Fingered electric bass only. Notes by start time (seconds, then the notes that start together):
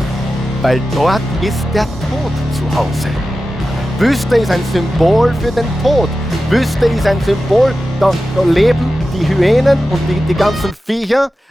0.00 C1
1.35 D#1
1.80 C1
2.03 D1
3.15 C1
3.60 C1
4.95 D#1
5.40 C1
5.63 D1
6.31 D#1
6.76 D1
6.98 D#1
7.21 C1
8.56 D#1
9.01 C1
9.23 D1
9.90 D#1
10.35 D1
10.59 D#1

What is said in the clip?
Weil dort ist der Tod zu Hause. Wüste ist ein Symbol für den Tod. Wüste ist ein Symbol, da, da leben die Hyänen und die, die ganzen Viecher,